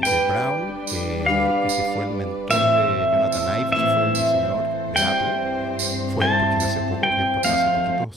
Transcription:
0.03 1.28 G3 medium
0.03 2.49 G3 medium
0.03 2.49 D4 medium
0.03 1.28 D4 medium
0.03 1.28 G4 medium
0.03 2.49 B4 medium
0.03 1.27 B4 medium
0.03 2.48 D5 medium
0.03 1.31 G5 medium
0.03 tambourine medium
0.87 tambourine medium
1.26 2.52 G3 medium
1.26 2.52 D4 medium
1.26 2.51 G4 medium
1.26 2.51 B4 medium
1.26 2.05 F5 medium
1.69 tambourine medium
2.50 3.74 A2 medium
2.50 7.38 E3 medium
2.50 3.77 E3 medium
2.50 3.74 A3 medium
2.50 4.95 C4 medium
2.50 3.76 C4 medium
2.50 3.76 E4 medium
2.50 4.94 A4 medium
2.50 8.04 C5 medium
2.50 3.74 C5 medium
2.50 3.71 E5 loud
2.50 tambourine medium
3.32 tambourine medium
3.72 4.97 A3 medium
3.72 4.99 C4 medium
3.72 4.98 E4 medium
3.72 5.00 C5 medium
3.72 4.51 E5 loud
3.77 4.99 A2 medium
3.77 4.98 E3 medium
4.15 tambourine medium
4.96 7.40 G2 medium
4.96 6.20 G3 medium
4.96 8.04 C4 medium
4.96 6.22 C4 medium
4.96 6.20 E4 medium
4.96 7.40 G4 medium
4.96 5.74 G5 loud
4.96 tambourine medium
5.01 6.20 C5 medium
5.79 tambourine medium
6.21 7.44 G3 medium
6.21 7.44 C4 medium
6.21 7.43 E4 medium
6.21 7.45 C5 medium
6.21 7.03 A5 medium
6.60 tambourine loud
7.03 7.45 G5 loud
7.43 8.04 F3 medium
7.43 8.04 A3 medium
7.43 8.04 C4 medium
7.43 8.04 F4 medium
7.43 8.04 A4 medium
7.43 8.04 C5 medium
7.43 8.04 F5 loud
7.43 tambourine medium

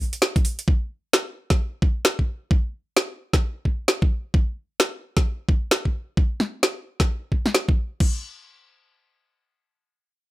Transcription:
0.13 closed hi-hat medium
0.22 snare loud
0.36 kick loud
0.36 closed hi-hat soft
0.45 open hi-hat medium
0.59 closed hi-hat medium
0.68 kick loud
1.13 snare loud
1.50 kick loud
1.50 snare medium
1.82 kick loud
2.05 snare loud
2.19 kick medium
2.51 kick loud
2.97 snare loud
3.33 kick medium
3.33 snare medium
3.65 kick medium
3.88 snare loud
4.02 kick loud
4.34 kick loud
4.80 snare loud
5.17 kick medium
5.17 snare medium
5.49 kick medium
5.71 snare loud
5.85 kick medium
6.17 kick loud
6.40 snare soft
6.63 snare loud
7.00 kick medium
7.00 snare medium
7.32 kick medium
7.46 snare soft
7.54 snare loud
7.69 kick medium
8.00 kick loud
8.00 crash medium

